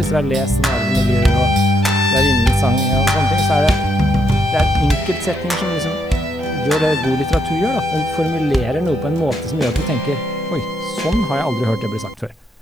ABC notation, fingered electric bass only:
X:1
M:4/4
L:1/16
Q:1/4=99
K:Ephr
V:1 name="Fingered electric bass" clef=bass
G,,,3 B,,,2 z G,,,2 D,,2 G,,4 F,,,2 | G,,,2 z G,,,4- G,,, z G,, D,, B,,, G,,, z G,,, B,,, | z16 | z16 |
z16 |]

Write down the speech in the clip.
Hvis dere har lest sånn arv og miljø og lærerinnens sang og sånne ting, så er det, det er enkeltsetninger som liksom gjør det god litteratur gjør. da. Den formulerer noe på en måte som gjør at du tenker Oi, sånn har jeg aldri hørt det bli sagt før.